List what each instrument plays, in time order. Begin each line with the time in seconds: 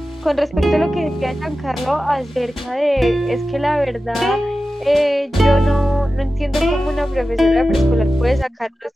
Already playing: upright bass B1, upright piano G#3 B3 C#4 D4 E4 F#4 G#4, hollow-body jazz guitar E4
0.53 upright piano F#3 G#3
0.57 upright bass D#2, upright piano C#4, brush sweep
0.63 upright piano F4, hollow-body jazz guitar G#4
1.76 brush sweep, snare, hi-hat pedal
2.56 muted upright bass stroke, snare
2.95 upright bass A#1, brush sweep
3.02 hollow-body jazz guitar F4
4.15 brush sweep, snare, hi-hat pedal
4.22 hollow-body jazz guitar G#4
4.94 muted upright bass stroke, snare
5.33 upright bass F#1, upright piano F#3 A3 C#4, brush sweep, snare
5.37 upright piano E4, hollow-body jazz guitar A4
6.53 brush sweep, snare, hi-hat pedal
6.61 hollow-body jazz guitar F#4
7.21 hollow-body jazz guitar E4
7.39 hollow-body jazz guitar E4
7.69 upright piano G3 A#3
7.73 upright bass C2, upright piano D4, brush sweep, snare
7.79 upright piano E4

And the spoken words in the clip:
Con respecto a lo que decía Giancarlo acerca de, es que la verdad eh, yo no, no entiendo cómo una profesora de preescolar puede sacar